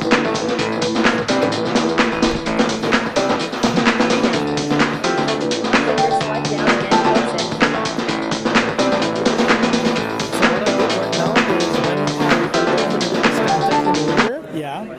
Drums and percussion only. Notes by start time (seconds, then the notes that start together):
0.01 kick, tambourine
0.11 snare, clap, closed hi-hat, tambourine
0.25 kick, tambourine
0.34 kick, closed hi-hat, open hi-hat, tambourine
0.48 snare, tambourine
0.59 kick, closed hi-hat, tambourine
0.72 tambourine
0.81 kick, closed hi-hat, open hi-hat, tambourine
0.95 snare, tambourine
1.05 snare, clap, closed hi-hat, tambourine
1.18 kick, tambourine
1.28 closed hi-hat, open hi-hat, tambourine
1.42 closed hi-hat, tambourine
1.52 closed hi-hat, tambourine
1.65 snare, tambourine
1.75 snare, closed hi-hat, open hi-hat, tambourine
1.89 tambourine
1.99 snare, clap, closed hi-hat, tambourine
2.12 tambourine
2.22 snare, closed hi-hat, open hi-hat, tambourine
2.35 kick, tambourine
2.46 closed hi-hat, tambourine
2.59 snare, closed hi-hat, tambourine
2.69 kick, closed hi-hat, open hi-hat, tambourine
2.82 snare, tambourine
2.93 snare, clap, closed hi-hat, tambourine
3.06 kick, tambourine
3.16 closed hi-hat, open hi-hat, tambourine
3.29 snare, tambourine
3.40 closed hi-hat, tambourine
3.52 snare, tambourine
3.63 snare, closed hi-hat, open hi-hat, tambourine
3.76 snare, closed hi-hat, tambourine
3.86 snare, clap, closed hi-hat, tambourine
4.00 snare, closed hi-hat, tambourine
4.10 snare, closed hi-hat, open hi-hat, tambourine
4.23 snare, closed hi-hat, tambourine
4.33 kick, closed hi-hat, tambourine
4.47 tambourine
4.57 kick, closed hi-hat, open hi-hat, tambourine
4.70 snare, tambourine
4.80 snare, clap, closed hi-hat, tambourine
4.93 kick, tambourine
5.04 closed hi-hat, open hi-hat, tambourine
5.17 snare, tambourine
5.28 closed hi-hat, tambourine
5.40 closed hi-hat, tambourine
5.51 closed hi-hat, open hi-hat, tambourine
5.63 snare, tambourine
5.74 snare, clap, closed hi-hat, tambourine
5.87 tambourine
5.97 kick, closed hi-hat, open hi-hat, tambourine
6.11 tambourine
6.20 kick, closed hi-hat, tambourine
6.34 tambourine
6.45 kick, closed hi-hat, open hi-hat, tambourine
6.57 snare, tambourine
6.68 snare, clap, closed hi-hat, tambourine
6.81 kick, tambourine
6.91 snare, closed hi-hat, open hi-hat, tambourine
7.04 snare, tambourine
7.15 snare, closed hi-hat, tambourine
7.28 tambourine
7.38 closed hi-hat, open hi-hat, tambourine
7.51 kick, tambourine
7.62 snare, clap, closed hi-hat, tambourine
7.74 kick, tambourine
7.85 kick, closed hi-hat, open hi-hat, tambourine
7.98 snare, tambourine
8.08 kick, closed hi-hat, tambourine
8.22 tambourine
8.31 kick, closed hi-hat, open hi-hat, tambourine
8.45 snare, tambourine
8.55 snare, clap, closed hi-hat, tambourine
8.69 kick, tambourine
8.79 closed hi-hat, open hi-hat, tambourine
8.92 snare, tambourine
9.02 closed hi-hat, tambourine
9.15 closed hi-hat, tambourine
9.25 snare, closed hi-hat, open hi-hat, tambourine
9.38 snare, closed hi-hat, tambourine
9.49 snare, clap, closed hi-hat, tambourine
9.62 snare, closed hi-hat, tambourine
9.73 snare, closed hi-hat, open hi-hat, tambourine
9.85 snare, closed hi-hat, tambourine
9.96 kick, closed hi-hat, tambourine
10.09 tambourine
10.20 kick, closed hi-hat, open hi-hat, tambourine
10.32 snare, tambourine
10.42 snare, clap, closed hi-hat, tambourine
10.56 kick, tambourine
10.66 closed hi-hat, open hi-hat, tambourine
10.79 snare, tambourine
10.89 closed hi-hat, tambourine
11.03 tambourine
11.12 closed hi-hat, open hi-hat, tambourine
11.26 kick, tambourine
11.36 snare, clap, closed hi-hat, tambourine
11.50 kick, tambourine
11.60 closed hi-hat, open hi-hat, tambourine
11.73 snare, tambourine
11.84 kick, closed hi-hat, tambourine
11.97 tambourine
12.07 kick, closed hi-hat, open hi-hat, tambourine
12.20 snare, tambourine
12.30 snare, clap, closed hi-hat, tambourine
12.43 kick, tambourine
12.54 closed hi-hat, open hi-hat, tambourine
12.67 snare, tambourine
12.77 closed hi-hat, tambourine
12.90 closed hi-hat, tambourine
13.01 closed hi-hat, open hi-hat, tambourine
13.14 snare, tambourine
13.24 snare, clap, closed hi-hat, tambourine
13.38 tambourine
13.47 kick, closed hi-hat, open hi-hat, tambourine
13.61 tambourine
13.71 kick, closed hi-hat, tambourine
13.85 tambourine
13.94 kick, closed hi-hat, open hi-hat, tambourine
14.08 snare, tambourine
14.18 snare, clap, closed hi-hat, tambourine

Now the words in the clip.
Reader. One finger swipe down again to exit. So what I did right now is when I uh, open it in the scan text in the reader, Yeah.